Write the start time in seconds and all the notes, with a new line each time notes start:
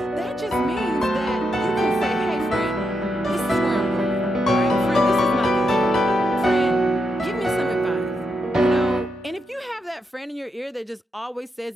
Already playing: B1 B2 F#3 D4 F#4 A#4 B4 F#5 A#5 B5
0.00 B3
0.13 D4
0.25 F#4
0.39 D4
0.51 B1 B2 B4 F#5 B5
0.65 F#3
0.77 A3 A4 A5
0.90 F#3
1.01 A3 C5 A5 C6
1.15 F#3
1.27 A3 B4 B5
1.41 D#4
1.53 B2 A4 F#5 A5
1.67 F#3
1.77 A3 G4 G5
1.91 F#3
2.01 A3 A4 F#5 A5
2.15 F#3
2.26 A3
2.40 D#4
2.51 B1 B2 E4 B4 E5
2.65 E3
2.77 G3
2.90 E3
3.02 G3
3.15 E3
3.25 G3 D4 D5
3.39 B3
3.49 B2 E4 B4 E5
3.63 E3
3.75 G3
3.86 E3
3.99 G3
4.11 E3
4.24 G3
4.35 B3
4.46 B1 B2 C#5 G5 C#6
4.60 E3
4.70 G3 B4 B5
4.84 E4
4.95 B3 D5 B5 D6
5.08 G4
5.18 E4 C#5 C#6
5.32 B3
5.44 B2 B4 G5 B5
5.58 E3
5.68 G3 A4 A5
5.83 E4
5.94 B3 B4 G5 B5
6.07 G4
6.19 E4
6.32 B3
6.44 B1 B2 F#4 C#5 F#5
6.58 E3
6.70 F#3
6.83 E3
6.96 F#3
7.09 E3
7.20 F#3 E4 E5
7.34 A#3
7.45 B2 F#4 C#5 F#5
7.60 E3
7.73 F#3
7.88 E3
8.02 F#3
8.15 E3
8.29 F#3
8.43 A#3
8.54 B1 F#2 F#3 B3 D4 F#4 B5